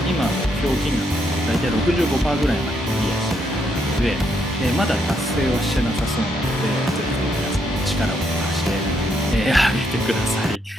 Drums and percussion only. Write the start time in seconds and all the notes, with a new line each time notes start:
0.22 open hi-hat
0.44 kick
0.66 open hi-hat
1.10 open hi-hat
1.54 snare, open hi-hat
1.99 open hi-hat
2.21 kick
2.43 kick, open hi-hat
2.87 open hi-hat
3.31 snare, open hi-hat
3.75 open hi-hat
3.98 kick
4.20 kick, open hi-hat
4.64 open hi-hat
5.09 snare, open hi-hat
5.54 open hi-hat
5.76 kick
5.98 kick, crash
6.43 open hi-hat
6.87 snare, open hi-hat
7.33 open hi-hat
7.54 kick
7.76 open hi-hat
8.21 open hi-hat
8.66 snare, open hi-hat
9.10 open hi-hat
9.33 kick
9.55 kick, open hi-hat
10.00 open hi-hat
10.44 snare, open hi-hat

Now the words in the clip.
今、目標金額の大体65%ぐらいまでクリアしてるような感じで、えまだ達成はしてなさそうなので、ぜひぜひ皆さん力を貸して、えー、あげてください。